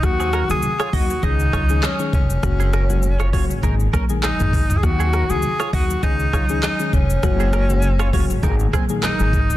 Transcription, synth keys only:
X:1
M:4/4
L:1/16
Q:"Swing 16ths" 1/4=100
K:Ebm
V:1 name="Synth keys"
[E,G,B,G]3 [E,G,B,G] z2 [E,G,B,G] z [E,A,DA] z2 [E,A,DA] z [E,A,DA] z2 | [D,A,B,G]3 [D,A,B,G] z2 [D,A,B,G] z [E,A,B,A] z2 [E,A,B,A] z [E,A,B,A] z2 | [E,G,B,G]3 [E,G,B,G] z2 [E,G,B,G] z [E,A,DA] z2 [E,A,DA] z [E,A,DA] z2 | [D,A,B,G]3 [D,A,B,G] z2 [D,A,B,G] z [E,A,B,A] z2 [E,A,B,A] z [E,A,B,A] z2 |]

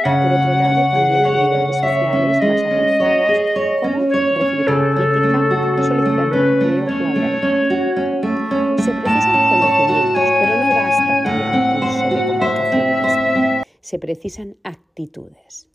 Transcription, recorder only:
X:1
M:4/4
L:1/8
Q:1/4=54
K:C#m
V:1 name="Recorder"
f3 e d3 c | A3 B c2 z2 | [K:F#dor] a2 g2 f2 e2 |]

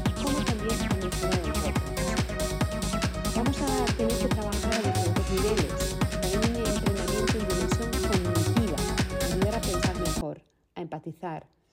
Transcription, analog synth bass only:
X:1
M:4/4
L:1/16
Q:1/4=141
K:none
V:1 name="Analog synth bass" clef=bass
z ^F,,, F,,, F,,, z ^G,,, G,,, G,,, z G,,, G,,, G,,, z ^C,, C,, C,, | z ^G,,, G,,, G,,, z G,,, G,,, G,,, z G,,, G,,, G,,, z G,,, G,,, G,,, | z ^F,,, F,,, F,,, z ^G,,, G,,, G,,, z G,,, ^B,,, B,,, z ^G,, G,, G,, | z ^G,,, G,,, G,,, z G,,, G,,, G,,, z G,,, G,,, G,,, z G,,, G,,, G,,, |
z ^F,,, F,,, F,,, z ^G,,, G,,, G,,, z G,,, ^B,,, B,,, z ^G,, G,, G,, | z ^G,,, G,,, G,,, z G,,, G,,, G,,, z G,,, G,,, G,,, z G,,, G,,, G,,, |]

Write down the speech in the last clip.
como también a mejorar el rol profesional. Vamos a tener que trabajar a diferentes niveles, también un entrenamiento en dimensión cognitiva, ayudar a pensar mejor, a empatizar,